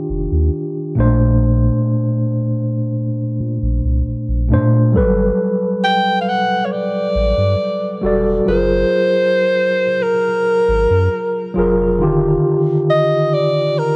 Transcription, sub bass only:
0.10 0.28 F1 medium
0.32 0.50 D#2 medium
0.98 1.70 A#1 medium
3.40 3.58 A#2 medium
3.62 3.80 A#1 loud
3.84 4.03 C2 medium
4.07 4.15 A#1 soft
4.29 4.52 A#1 loud
4.51 4.96 A#2 medium
4.95 5.31 G1 loud
7.15 7.33 A1 loud
7.38 7.56 G2 medium
8.04 8.40 E1 medium
8.48 8.84 F#1 loud
10.68 10.86 G#1 medium
10.90 11.08 F#2 loud
11.57 12.02 F1 medium
12.01 12.37 D#1 loud

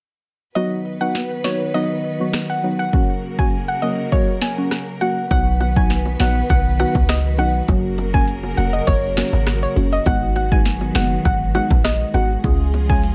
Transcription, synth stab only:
0.55 0.97 F#3 medium
0.55 0.97 B3 medium
0.55 0.97 D#4 medium
0.55 0.98 F#4 loud
1.00 1.16 F#3 medium
1.00 1.16 B3 medium
1.00 1.16 D#4 medium
1.00 1.16 F#4 medium
1.44 1.61 F#3 medium
1.44 1.62 B3 medium
1.44 1.62 D#4 medium
1.44 1.62 F#4 medium
1.74 1.91 F#3 medium
1.74 1.91 B3 medium
1.74 1.91 D#4 medium
1.74 1.92 F#4 loud
2.20 2.35 F#3 medium
2.20 2.35 B3 medium
2.20 2.35 D#4 medium
2.20 2.35 F#4 medium
2.63 2.80 F#3 medium
2.63 2.80 B3 medium
2.63 2.80 D#4 medium
2.63 2.81 F#4 medium
2.93 3.10 F#3 medium
2.93 3.10 A#3 medium
2.93 3.10 C#4 medium
2.93 3.10 F#4 loud
3.39 3.54 F#3 medium
3.39 3.54 A#3 medium
3.39 3.54 C#4 medium
3.39 3.54 F#4 medium
3.82 3.99 F#3 medium
3.82 3.99 A#3 medium
3.82 3.99 C#4 medium
3.82 4.00 F#4 medium
4.12 4.29 F#3 medium
4.12 4.29 A#3 medium
4.12 4.29 C#4 medium
4.12 4.29 F#4 loud
4.57 4.73 F#3 medium
4.57 4.73 A#3 medium
4.57 4.73 C#4 medium
4.57 4.73 F#4 medium
5.01 5.18 F#3 medium
5.01 5.18 A#3 medium
5.01 5.18 C#4 medium
5.01 5.18 F#4 medium
5.31 5.73 F#3 loud
5.31 5.73 B3 medium
5.31 5.73 D#4 medium
5.31 5.73 F#4 loud
5.76 5.91 F#3 medium
5.76 5.92 B3 medium
5.76 5.92 D#4 medium
5.76 5.92 F#4 medium
6.20 6.37 F#3 medium
6.20 6.37 B3 medium
6.20 6.37 D#4 medium
6.20 6.37 F#4 medium
6.79 6.96 F#3 medium
6.79 6.96 B3 medium
6.79 6.96 D#4 medium
6.79 6.97 F#4 medium
7.39 7.56 F#3 medium
7.39 7.56 B3 medium
7.39 7.56 D#4 medium
7.39 7.56 F#4 medium
7.68 8.10 F#3 loud
7.68 8.10 A#3 medium
7.68 8.10 C#4 medium
7.68 8.11 F#4 loud
8.13 8.29 F#3 medium
8.13 8.29 A#3 medium
8.13 8.29 C#4 medium
8.13 8.29 F#4 medium
8.57 8.74 F#3 medium
8.57 8.74 A#3 medium
8.57 8.75 C#4 medium
8.57 8.75 F#4 medium
9.17 9.34 F#3 medium
9.17 9.34 A#3 medium
9.17 9.34 C#4 medium
9.17 9.34 F#4 medium
9.76 10.04 F#3 medium
9.76 10.04 A#3 medium
9.76 10.04 C#4 medium
9.76 10.04 F#4 medium
10.06 10.48 G#3 loud
10.06 10.48 B3 medium
10.06 10.48 D#4 medium
10.06 10.48 F#4 loud
10.52 10.67 G#3 medium
10.52 10.67 B3 medium
10.52 10.67 D#4 medium
10.52 10.67 F#4 medium
10.95 11.12 G#3 medium
10.95 11.12 B3 medium
10.95 11.12 D#4 medium
10.95 11.12 F#4 medium
11.54 11.71 G#3 medium
11.54 11.71 B3 medium
11.54 11.72 D#4 medium
11.54 11.72 F#4 medium
12.14 12.31 G#3 medium
12.14 12.31 B3 medium
12.14 12.31 D#4 medium
12.14 12.31 F#4 medium
12.44 12.85 G#3 medium
12.44 12.85 C#4 medium
12.44 12.86 F4 medium
12.44 12.86 G#4 loud
12.89 13.04 G#3 medium
12.89 13.04 C#4 medium
12.89 13.05 F4 medium
12.89 13.05 G#4 medium

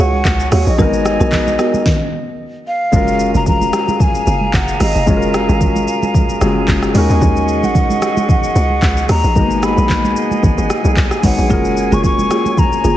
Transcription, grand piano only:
0.00 0.47 G#3 medium
0.00 0.48 C#4 medium
0.00 0.48 D#4 medium
0.00 0.49 F#4 medium
0.00 0.53 A#4 medium
0.77 1.83 G#3 medium
0.77 1.84 B3 medium
0.77 1.84 D#4 medium
0.77 1.85 F#4 medium
0.82 1.85 A#4 medium
2.92 5.03 G#3 medium
2.92 5.03 C#4 medium
2.92 5.04 F4 medium
2.92 5.04 F#4 medium
2.96 5.05 A#4 medium
5.06 6.38 G#3 medium
5.06 6.38 C#4 medium
5.06 6.39 F4 medium
5.06 6.39 F#4 medium
5.10 5.16 G#4 medium
5.17 6.43 A#4 medium
6.41 6.92 G#3 medium
6.41 6.93 C#4 medium
6.41 6.95 F4 medium
6.41 6.95 F#4 medium
6.41 6.96 G#4 medium
6.93 9.04 G#3 medium
6.93 9.05 C#4 medium
6.93 9.05 D#4 medium
6.93 9.06 F#4 medium
6.98 9.07 A#4 medium
9.34 11.19 G#3 medium
9.34 9.37 A#3 medium
9.34 11.20 D#4 medium
9.34 11.21 F#4 medium
9.39 11.21 A#3 medium
9.39 11.22 B3 medium
11.23 11.47 G#3 medium
11.23 11.50 B3 soft
11.23 11.51 D#4 soft
11.23 11.50 F#4 soft
11.23 11.51 C#5 medium
11.49 12.96 G#3 medium
11.49 12.96 C#4 medium
11.49 12.96 F#4 medium
11.49 12.96 G#4 medium
11.53 12.96 A#4 medium

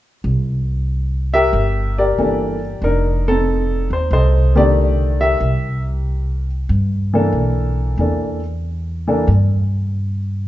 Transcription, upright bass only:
0.24 1.49 C2 medium
1.53 2.14 G1 medium
2.18 2.79 G1 medium
2.82 3.87 F1 medium
3.90 4.10 D#2 medium
4.11 5.36 C2 medium
5.40 6.66 C2 medium
6.69 7.30 G2 medium
7.32 7.94 B1 medium
7.98 9.24 E2 medium
9.28 10.47 G2 medium

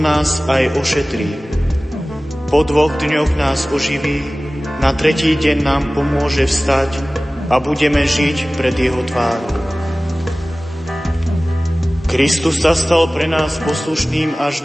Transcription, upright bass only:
0.00 1.31 E2 medium
1.31 1.50 A2 medium
1.52 1.68 E1 medium
1.70 3.04 D2 medium
3.26 4.79 D2 medium
4.82 5.77 D2 medium
5.81 7.90 D2 medium
7.94 9.28 E2 medium
9.49 11.02 E2 medium
11.05 12.00 E2 loud
12.04 13.78 E2 medium
13.78 13.97 A2 medium
13.99 14.15 E1 medium

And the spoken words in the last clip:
nás aj ošetrí. Po dvoch dňoch nás oživí, na tretí deň nám pomôže vstať a budeme žiť pred jeho tvárou. Kristus sa stal pre nás poslušným až